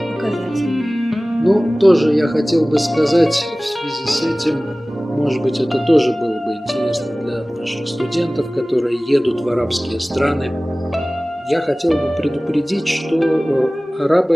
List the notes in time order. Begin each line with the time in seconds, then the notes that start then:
Already playing: A#2 G#3 C4 D4 F4
0.00 A#4
0.16 G4
0.33 F4
0.49 D4
0.65 C4
0.81 A#3
1.12 A#3
1.43 A#2 G#3 C4 D4 F4
1.75 A#2 G#3 C4 D4 G4
2.26 A#2 G#3 C4 D4 F4
2.77 F5
2.94 C#5
3.08 F5
3.26 C#5
3.42 A#4
3.59 G#4
3.75 A#4
4.04 A#2 G#3 C4 D4 F4 A#4
4.37 A#2 G#3 C4 D4 G#4
4.87 A#2 G#3 C4 D4 F4
5.71 F5
6.65 A#2 G#3 C4 D4 F4 D5
6.98 A#2 G#3 C4 D4 G4 A#4
7.48 A#2 G#3 C4 D4 F4
8.00 F4
9.26 A#2 G#3 C4 D4 F4
9.60 F2 A3 C4 D#4 G4
10.10 F2 A3 C4 D#4 G4
10.94 F5
11.88 F2 A3 C4 D#4 G4 D5
12.21 D#3 A#3 C#4 F4 G4 A#4
12.71 D#3 A#3 C#4 F4 G4
13.22 G4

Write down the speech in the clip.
показательное? Ну, тоже я хотел бы сказать в связи с этим, может быть, это тоже было бы интересно для наших студентов, которые едут в арабские страны. Я хотел бы предупредить, что э, арабы–